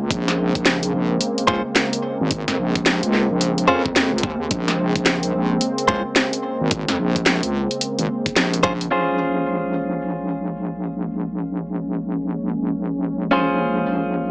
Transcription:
Already playing: C#3 G#3 A#3 C#4
0.10 A#1 C4, kick, closed hi-hat
0.28 snare, closed hi-hat
0.55 A#1, kick, closed hi-hat
0.66 snare, closed hi-hat
0.83 closed hi-hat
0.93 A#1
1.21 closed hi-hat
1.38 closed hi-hat
1.47 C#2 C#4 F4 G#4 C5, kick
1.76 snare, closed hi-hat
1.93 closed hi-hat
2.21 G#1
2.31 kick, closed hi-hat
2.48 F2, snare, closed hi-hat
2.58 A#1
2.75 kick, closed hi-hat
2.86 snare, closed hi-hat
3.03 C#2, closed hi-hat
3.13 snare
3.31 A#1
3.41 closed hi-hat
3.58 closed hi-hat
3.68 F2 C#4 F4 G#4 C5
3.86 kick
3.96 snare, closed hi-hat
4.13 C#2
4.18 closed hi-hat
4.23 D#2, kick
4.51 A#1, kick, closed hi-hat
4.68 snare, closed hi-hat
4.96 A#1, kick, closed hi-hat
5.06 snare, closed hi-hat
5.23 closed hi-hat
5.34 A#1
5.61 closed hi-hat
5.78 closed hi-hat
5.88 C#2 C#4 F4 G#4 C5, kick
6.16 snare, closed hi-hat
6.33 closed hi-hat
6.61 G#1
6.71 kick, closed hi-hat
6.88 F2, snare, closed hi-hat
6.99 A#1
7.16 kick, closed hi-hat
7.26 snare, closed hi-hat
7.43 C#2, closed hi-hat
7.71 closed hi-hat
7.81 closed hi-hat
7.99 G#1, closed hi-hat
8.26 kick, closed hi-hat
8.36 A#1, snare, closed hi-hat
8.54 closed hi-hat
8.63 A#1 C#4 F4 G#4 C5, kick
8.81 closed hi-hat
8.91 A#1 G#3 A#3 C#4 F4 G#4 C5, crash
13.31 C#4 F4 G#4 C5

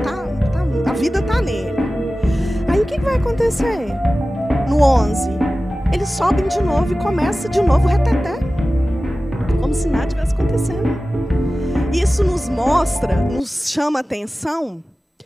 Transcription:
Already playing: G1 G#3 B3 F4 G4 B4
0.25 G#1 D5, closed hi-hat
0.41 C2 G3 A#3 D4 C5 E5, kick, closed hi-hat
0.70 A#3 D4 E4 A4 A#4, closed hi-hat
0.86 D2, snare, closed hi-hat
1.16 A4, kick, snare, closed hi-hat
1.24 snare
1.32 G2 A#4, kick, closed hi-hat
1.63 A4, closed hi-hat
1.78 F1 A3 A#3 D4 E4 G4, snare, closed hi-hat
1.94 A#4
2.07 G1 A4, closed hi-hat
2.23 F1 F3 G3 A3 C4 E4 G4, kick, closed hi-hat
2.40 F4
2.52 closed hi-hat
2.68 A1, kick, snare, closed hi-hat
2.98 G3 A3 E4, kick, snare, closed hi-hat
3.06 snare
3.14 G1, kick, closed hi-hat
3.43 F1, closed hi-hat
3.59 A1, snare, closed hi-hat
3.88 G1 F5, closed hi-hat
4.04 A#1 G3 A#3 C4 D4 D5, kick, closed hi-hat
4.21 G5
4.35 E5, closed hi-hat
4.50 C2 F5, kick, snare, closed hi-hat
4.67 G5
4.79 F5, kick, closed hi-hat
4.95 D2 F#3 C4 E4 A4 F#5, kick, closed hi-hat
5.25 closed hi-hat
5.40 G1, snare, closed hi-hat
5.70 A1 G5, closed hi-hat
5.86 A#1 G3 D4 F4, kick, closed hi-hat
6.03 G5
6.15 D5, closed hi-hat
6.31 D2, kick, snare, closed hi-hat
6.48 F5
6.60 A3 A#3 F4, kick, closed hi-hat
6.68 snare
6.76 A#1, kick, closed hi-hat
7.06 C2, closed hi-hat
7.21 A1, snare, closed hi-hat
7.51 A#1 F5, closed hi-hat
7.67 C2 G3 A#3 C4 D4 F4 G5, kick, closed hi-hat
7.83 F5
7.96 D5, closed hi-hat
8.12 A#1 C5, snare, closed hi-hat
8.41 D2, kick, closed hi-hat
8.57 C2 E3 A#3 D4 E4, kick, closed hi-hat
8.87 F2, closed hi-hat
9.03 F1, snare
9.32 G1, mid tom
9.41 floor tom
9.49 F1 F3 G3 A3 E4 F4 G4 A4 E5, kick, closed hi-hat
9.78 closed hi-hat
9.94 G1, kick, snare, closed hi-hat
10.23 kick, closed hi-hat
10.39 A1 A2 C#4 E4 G4 A4, kick, closed hi-hat
10.68 A#1 C#4 E4 G4 A4, closed hi-hat
10.84 A1, snare, closed hi-hat
11.13 F1 C#4 E4 G4 A4, closed hi-hat
11.30 F1 A3 C4 D4 F4 A4, kick, closed hi-hat
11.60 closed hi-hat
11.75 C2, kick, snare, closed hi-hat
12.05 kick, closed hi-hat
12.20 A1, kick, closed hi-hat
12.50 G1 D5, closed hi-hat
12.66 G1 C5 D5 E5, snare, closed hi-hat
12.96 F1 D5 F5 A5, closed hi-hat
13.11 G1 G2 G3 G#3 B3 F4 G4 G#4, kick, closed hi-hat
13.18 B3

